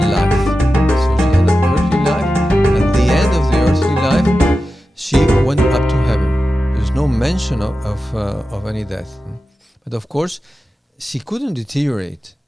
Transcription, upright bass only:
Already playing: D2
0.16 G1
0.60 C2
1.33 F2
1.76 D2
2.50 G1
2.94 C2
3.67 F2
4.11 D2
4.40 D2
5.14 G1
5.29 G1
5.58 C2

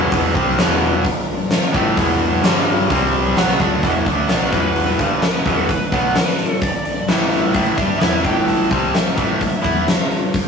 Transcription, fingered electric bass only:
Already playing: E1
0.12 E1
0.35 C2
0.59 E1
1.75 A1
1.98 E1
2.44 G1
2.90 C2
3.37 B1
3.60 D2
3.83 E1
4.07 D2
4.30 B1
4.53 E1
4.99 G1
5.23 muted fingered electric bass stroke
5.46 E1
5.69 muted fingered electric bass stroke
5.92 B1
7.08 A1
7.54 A1
7.78 G2
8.02 E2
8.25 A1
8.72 C2
8.95 muted fingered electric bass stroke
9.18 A1
9.41 muted fingered electric bass stroke
9.65 E2

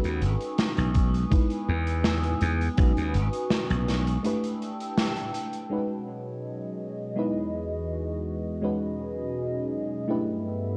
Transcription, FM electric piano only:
Already playing: G#3 C#4 D#4 F#4 B4
1.30 G#3 B3 D#4 E4 B4
2.77 G#3 C#4 D#4 F#4 B4
4.23 A3 D4 E4 G4 B4
5.69 G#3 C#4 D#4 F#4 B4
7.16 G#3 B3 D#4 E4 B4
8.62 G#3 C#4 D#4 F#4 B4
10.08 A3 D4 E4 G4 B4

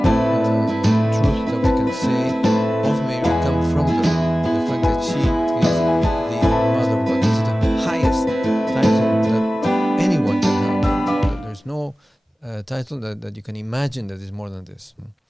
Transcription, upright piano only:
Already playing: D5 B5
0.03 C4 B4 A5
1.62 C4 B4 A5
2.43 C4 B4 A5
3.22 E4 B4 F5
3.31 G#5
4.82 E4 B4 G#5
5.63 E4 B4 D5 E5
5.88 G#5
6.04 A5
6.42 C4 B4 G#5
6.51 A5
8.02 C4 B4 A5
8.82 C4 B4 A5
9.61 D4 B4 G5
10.43 A5
10.68 D5 B5
10.83 G5 E6
11.07 F5 D6

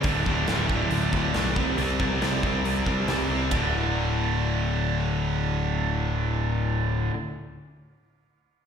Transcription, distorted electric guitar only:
0.03 D2 A2 D3
0.26 D2 A2 D3
0.48 D2 A2 D3
0.68 D2 A2 D3
0.91 D2 A2 D3
1.13 D2 A2 D3
1.35 D2 A2 D3
1.56 C3 G3 C4
1.77 C3 G3 C4
2.00 C3 G3 C4
2.20 C3 G3 C4
2.42 C3 G3 C4
2.64 C3 G3 C4
2.86 C3 G3 C4
3.08 C3 G3 C4
3.30 C3 G3 C4
3.50 D2 A2 D3

